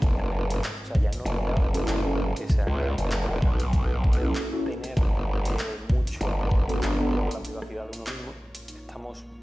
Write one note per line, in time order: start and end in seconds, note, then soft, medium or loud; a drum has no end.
0.02 0.62 F#1 loud
0.02 kick loud
0.02 closed hi-hat medium
0.20 cross-stick soft
0.50 closed hi-hat medium
0.64 clap loud
0.64 closed hi-hat medium
0.95 kick loud
1.12 closed hi-hat medium
1.25 1.85 F#1 loud
1.25 closed hi-hat soft
1.57 kick medium
1.74 2.01 C#4 medium
1.74 2.01 E4 medium
1.74 2.01 F#4 medium
1.74 2.01 A4 medium
1.74 closed hi-hat medium
1.87 2.33 F#1 loud
1.87 clap loud
1.87 closed hi-hat medium
2.05 2.20 C#4 medium
2.05 2.20 E4 medium
2.05 2.20 F#4 medium
2.05 2.20 A4 loud
2.36 closed hi-hat medium
2.50 kick loud
2.50 closed hi-hat medium
2.67 2.95 C#2 loud
2.67 cross-stick medium
2.98 3.26 F#1 loud
2.98 closed hi-hat medium
3.11 clap loud
3.11 closed hi-hat medium
3.29 3.40 E1 loud
3.42 4.33 B1 loud
3.42 kick loud
3.60 closed hi-hat medium
3.73 kick medium
3.73 closed hi-hat soft
4.04 kick medium
4.13 closed hi-hat medium
4.22 4.48 C#4 medium
4.22 4.48 E4 medium
4.22 4.48 F#4 medium
4.22 4.48 A4 loud
4.35 clap loud
4.52 4.67 C#4 medium
4.52 4.67 E4 medium
4.52 4.67 F#4 medium
4.52 4.67 A4 medium
4.66 cross-stick soft
4.84 cross-stick soft
4.84 closed hi-hat medium
4.97 5.57 G1 loud
4.97 kick loud
4.97 closed hi-hat medium
5.45 closed hi-hat medium
5.59 clap loud
5.59 closed hi-hat medium
5.90 kick loud
6.07 closed hi-hat medium
6.21 6.80 G1 loud
6.21 closed hi-hat soft
6.51 kick medium
6.69 6.96 B3 medium
6.69 6.96 D4 medium
6.69 6.96 F#4 medium
6.69 6.96 A4 loud
6.69 closed hi-hat medium
6.83 7.28 G1 medium
6.83 clap loud
6.83 closed hi-hat medium
7.00 7.14 B3 medium
7.00 7.14 D4 medium
7.00 7.14 F#4 medium
7.00 7.14 A4 medium
7.31 closed hi-hat medium
7.45 closed hi-hat medium
7.62 cross-stick medium
7.93 closed hi-hat medium
8.07 clap loud
8.07 closed hi-hat medium
8.55 closed hi-hat medium
8.68 closed hi-hat medium